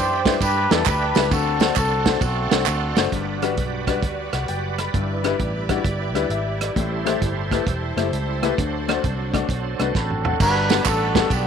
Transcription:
Already playing: fingered electric bass F#2, grand piano E3, horn section D4 G4 C5, tonewheel organ G4 D5 E5 B5
0.26 grand piano G3 D4 E4 B4, kick, snare, ride bell, tambourine
0.41 fingered electric bass G2, horn section D4 G4 B4, kick, ride bell, tambourine
0.71 fingered electric bass E2, grand piano G3 D4 E4 B4, horn section A4, snare, ride bell, tambourine
0.86 fingered electric bass D2, horn section D4 G4 B4, kick, clap, ride bell, tambourine
1.15 fingered electric bass C#2, grand piano G3 D4 E4 B4, snare, ride bell, tambourine
1.31 fingered electric bass D2, grand piano D3, horn section C4 F#4 A4, tonewheel organ A4 D5 F#5 C6, kick, ride bell, tambourine
1.60 grand piano A3 D4 F#4 C5, snare, ride bell, tambourine
1.76 fingered electric bass C2, horn section C4 F#4 A4, kick, clap, ride bell, tambourine
2.06 grand piano A3 D4 F#4 C5, kick, snare, ride bell, tambourine
2.21 fingered electric bass B1, horn section A3 C4 F#4, kick, ride bell, tambourine
2.51 fingered electric bass C2, grand piano A3 D4 F#4 C5, snare, ride bell, tambourine
2.66 fingered electric bass D2, clap, ride bell, tambourine
2.96 fingered electric bass F#1, grand piano A3 D4 F#4 C5, snare, ride bell, tambourine
3.12 fingered electric bass G1, grand piano G2, tonewheel organ G3 F#4 B4 D5, string section G3 F#4 B4 D5, kick, closed hi-hat
3.42 grand piano G3 D4 F#4 B4, cross-stick, closed hi-hat
3.57 fingered electric bass B1, kick, closed hi-hat
3.87 grand piano G3 D4 F#4 B4, kick, cross-stick, closed hi-hat
4.02 fingered electric bass D2, kick, closed hi-hat
4.33 fingered electric bass C2, grand piano F#5, cross-stick, closed hi-hat
4.48 fingered electric bass F#1, grand piano G5, closed hi-hat
4.78 grand piano B5, cross-stick, closed hi-hat
4.94 fingered electric bass G1, grand piano G2, string section E4 G4 D5, tonewheel organ E4, kick, closed hi-hat
5.24 grand piano G3 D4 E4 B4, cross-stick, closed hi-hat
5.39 fingered electric bass A1, kick, closed hi-hat
5.69 grand piano G3 D4 E4 F#4, kick, cross-stick, closed hi-hat
5.85 fingered electric bass G1, kick, closed hi-hat
6.14 fingered electric bass D2, grand piano G3 D4 E4 B4, cross-stick, closed hi-hat
6.29 fingered electric bass G#1, grand piano E5, closed hi-hat
6.61 grand piano D5, cross-stick, closed hi-hat
6.76 fingered electric bass A1, grand piano A2, tonewheel organ E4 A4 C5, string section A4 C5, kick, closed hi-hat
7.05 grand piano A3 E4 G4 C5, cross-stick, closed hi-hat
7.22 fingered electric bass G1, kick, closed hi-hat
7.51 grand piano A3 E4 G4 B4, kick, cross-stick, closed hi-hat
7.67 fingered electric bass E1, kick, closed hi-hat
7.96 fingered electric bass F#1, grand piano A3 E4 G4 C5, cross-stick, closed hi-hat
8.12 fingered electric bass C#2, closed hi-hat
8.43 grand piano A3 E4 G4 B4, cross-stick, closed hi-hat
8.58 fingered electric bass D2, grand piano D3, tonewheel organ F#3 D4, string section D4 F#4, kick, closed hi-hat
8.88 grand piano A3 D4 F#4 C5, cross-stick, closed hi-hat
9.04 fingered electric bass C2, kick, closed hi-hat
9.33 grand piano A3 D4 F#4 D5, kick, cross-stick, closed hi-hat
9.49 fingered electric bass B1, kick, closed hi-hat
9.79 fingered electric bass C2, grand piano A3 D4 F#4 B4, cross-stick, closed hi-hat
9.95 fingered electric bass A1, horn section C4 F#4 A4, grand piano B5, kick, snare
10.10 mid tom
10.25 grand piano F#5, floor tom
10.40 fingered electric bass G1, grand piano G2, tonewheel organ G3 D5 F#5 B5, horn section D4 F#4 B4, kick, crash, tambourine
10.69 grand piano G3 B3 D4 F#4 B4, snare, ride bell, tambourine
10.85 fingered electric bass A1, horn section D4 F#4 A4, kick, clap, ride bell, tambourine
11.15 grand piano G3 B3 D4 F#4 A4, kick, snare, ride bell, tambourine
11.30 fingered electric bass B1, horn section B3 D4 G4, kick, ride bell, tambourine

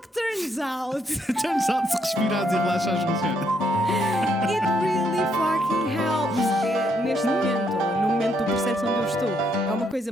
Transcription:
1.36 flute A5
1.49 flute G5
1.90 flute F5
2.01 flute E5
2.15 nylon-string guitar D3 G3 C4 F4, cavaquinho F4 A4 C5 D5
2.29 cavaquinho A4 C5 D5
2.41 flute F5, muted cavaquinho stroke
2.53 nylon-string guitar G3 C4 F4, cavaquinho A4 C5 D5
2.69 nylon-string guitar A2, cavaquinho F4 A4 C5 D5
2.83 nylon-string guitar G3 C4 F4
2.95 cavaquinho F4 A4 C5 D5
3.07 nylon-string guitar G3 C4 F4, cavaquinho A4 C5 D5
3.21 nylon-string guitar D3 G3 C4 F4, cavaquinho F4 A4 C5 D5, flute A5
3.36 cavaquinho A4 C5 D5
3.47 flute C6, muted cavaquinho stroke
3.59 nylon-string guitar G3 C4 F4, cavaquinho A4 C5 D5, flute A#5
3.74 nylon-string guitar A2
3.88 nylon-string guitar G3 C4 F4, cavaquinho A4 C5 D5
4.00 cavaquinho F4 A4 C5 D5, flute A5
4.12 cavaquinho A4 C5 D5, flute G5
4.26 nylon-string guitar A2 G3 C4 E4, cavaquinho A4 C5 E5 G5
4.40 cavaquinho C5 E5 G5
4.52 flute A5, muted cavaquinho stroke
4.65 nylon-string guitar G3 C4 E4, cavaquinho C5 E5 G5
4.79 nylon-string guitar E3, cavaquinho A4 C5 E5 G5
4.93 nylon-string guitar G3 C4 E4
5.05 cavaquinho A4 C5 E5 G5
5.17 nylon-string guitar A3 C4 F#4, cavaquinho C5 E5 G5
5.32 nylon-string guitar D3, cavaquinho F#4 A4 C5 D5, flute C6
5.46 cavaquinho A4 C5 D5
5.58 muted cavaquinho stroke
5.70 nylon-string guitar A3 C4 F#4, cavaquinho A4 C5 D5
5.85 nylon-string guitar A2
5.98 nylon-string guitar A3 C4 F#4, cavaquinho A4 C5 D5
6.09 cavaquinho F#4 A4 C5 D5, flute A#5
6.22 cavaquinho A4 C5 D5, flute A5
6.36 nylon-string guitar G3 D4 F4 A#4, cavaquinho F4 A#4 D5 G5, flute G5
6.50 cavaquinho A#4 D5 G5
6.63 nylon-string guitar D4 F4 A#4, flute E5, muted cavaquinho stroke
6.75 cavaquinho A#4 D5 G5
6.89 nylon-string guitar D3, cavaquinho F4 A#4 D5 G5
7.03 nylon-string guitar D4 F4 A#4
7.08 flute E5
7.15 cavaquinho F4 A#4 D5 G5, flute D5
7.27 cavaquinho A#4 D5 G5
7.41 nylon-string guitar G3 D4 F4 A#4, cavaquinho F4 A#4 D5 G5
7.55 cavaquinho A#4 D5 G5
7.67 nylon-string guitar D4 F4 A#4, flute A5, muted cavaquinho stroke
7.80 cavaquinho A#4 D5 G5, flute G5
7.95 nylon-string guitar D3
8.08 nylon-string guitar D4 F4 A#4, cavaquinho A#4 D5 G5
8.20 cavaquinho F4 A#4 D5 G5, flute E5
8.33 cavaquinho A#4 D5 G5, flute D5
8.46 nylon-string guitar G3 D4 F4 B4, cavaquinho D4 G4 B4 F5
8.62 cavaquinho G4 B4 F5
8.74 muted cavaquinho stroke
8.85 nylon-string guitar D4 F4 B4, cavaquinho G4 B4 F5
8.99 nylon-string guitar D3, cavaquinho D4 G4 B4 F5
9.13 nylon-string guitar D4 F4 B4
9.26 cavaquinho D4 G4 B4 F5
9.38 nylon-string guitar D4 F4 B4, cavaquinho G4 B4 F5
9.53 nylon-string guitar G3 D4 F4 B4, cavaquinho D4 G4 B4 F5
9.67 cavaquinho G4 B4 F5
9.78 flute E5, muted cavaquinho stroke

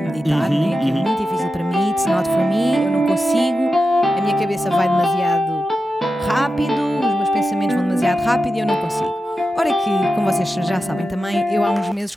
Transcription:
Already playing: clean electric guitar B3
0.06 clean electric guitar D2
0.40 clean electric guitar E4
0.72 clean electric guitar C4
1.05 clean electric guitar A4, muted clean electric guitar stroke
1.39 clean electric guitar C4
1.74 clean electric guitar G4
2.05 clean electric guitar D2 E4
2.39 clean electric guitar C4
2.73 clean electric guitar D4
3.04 clean electric guitar E4, muted clean electric guitar stroke
3.38 clean electric guitar C4
3.73 clean electric guitar F4
4.03 clean electric guitar D2 G4
4.71 clean electric guitar F4
5.01 clean electric guitar G4, muted clean electric guitar stroke
5.70 clean electric guitar A4
6.01 clean electric guitar D2 B4
6.35 clean electric guitar D4
6.69 clean electric guitar A4
7.01 clean electric guitar G4, muted clean electric guitar stroke
7.35 clean electric guitar D4
7.69 clean electric guitar B3
8.02 clean electric guitar D2 F4
8.69 clean electric guitar A4
9.02 muted clean electric guitar stroke
9.38 clean electric guitar F4
9.70 clean electric guitar G4
10.02 clean electric guitar D2 F4
10.68 clean electric guitar G3
11.00 muted clean electric guitar stroke
11.34 clean electric guitar F4
11.67 clean electric guitar A4

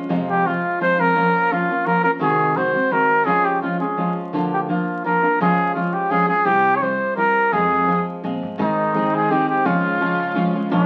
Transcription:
0.09 upright bass F1, nylon-string guitar F2 C3 F3 G#3 C4 F4
0.30 trumpet G4
0.45 nylon-string guitar F3 G#3 C4 F4, trumpet F4
0.80 nylon-string guitar F3 G#3 C4 F4, trumpet C5
0.99 nylon-string guitar F3 G#3 C4 F4, trumpet A#4
1.15 upright bass A#1, nylon-string guitar A#2 F3 A#3 C#4 F4
1.51 nylon-string guitar F3 A#3 C#4 F4, trumpet F4
1.70 nylon-string guitar A#3 C#4 F4
1.86 nylon-string guitar F3 A#3 C#4 F4, trumpet A#4
2.04 nylon-string guitar A#3 C#4 F4, trumpet A#4
2.19 upright bass C2, nylon-string guitar C3 D#3 G#3 C4 F#4, trumpet G#4
2.56 nylon-string guitar D#3 G#3 C4 F#4, trumpet C5
2.73 nylon-string guitar G#3 C4 F#4
2.90 nylon-string guitar D#3 G#3 C4 F#4, trumpet A#4
3.25 upright bass C#2, nylon-string guitar C#3 F3 G#3 C#4 F4, trumpet G#4
3.45 trumpet G4
3.62 nylon-string guitar F3 G#3 C#4 F4, trumpet F4
3.80 nylon-string guitar G#3 C#4 F4, trumpet G#4
3.97 nylon-string guitar F3 G#3 C#4 F4
4.33 upright bass D2, nylon-string guitar D3 F3 A#3 D4 F4
4.53 trumpet G4
4.69 nylon-string guitar F3 A#3 D4 F4, trumpet F4
5.04 nylon-string guitar F3 A#3 D4 F4, trumpet A#4
5.23 nylon-string guitar A#3 D4 F4
5.40 upright bass C#2, nylon-string guitar C#3 F3 G#3 C#4 F4, trumpet G#4
5.75 nylon-string guitar F3 G#3 C#4 F4, trumpet F4
5.94 trumpet G4
6.10 nylon-string guitar F3 G#3 C#4 F4, trumpet G#4
6.28 nylon-string guitar G#3 C#4 F4, trumpet G#4
6.45 upright bass C2, nylon-string guitar C3 G3 C4 E4 G4, trumpet G4
6.76 trumpet C#5
6.81 nylon-string guitar G3 C4 E4 G4, trumpet C5
7.16 nylon-string guitar G3 C4 E4 G4, trumpet A#4
7.52 nylon-string guitar F2 C3 F3 G#3 C4 G#4, upright bass F2, trumpet G#4
7.88 nylon-string guitar F3 G#3 C4 G#4
8.23 upright bass A#2, nylon-string guitar F3 G#3 C4 G#4
8.43 upright bass G#2
8.58 nylon-string guitar G#2 D#3 G#3 C4 D#4 G#4, upright bass G#2, analog synth pad D#3 G#3 C4, trumpet D#4
8.95 nylon-string guitar G#3 C4 D#4 G#4
9.15 trumpet G#4
9.30 nylon-string guitar G#3 C4 D#4 G#4, trumpet G4
9.49 trumpet G4
9.65 upright bass C#2, nylon-string guitar C#3 F3 G#3 C#4 F4, analog synth pad C#3 F4, trumpet F4
9.99 nylon-string guitar F3 G#3 C#4 F4
10.35 nylon-string guitar F3 G#3 C#4 F4
10.54 nylon-string guitar G#3 C#4 F4
10.71 upright bass A#1, nylon-string guitar A#2 F3 G#3 D4 F4, analog synth pad G#3 A#3 D4, trumpet D4

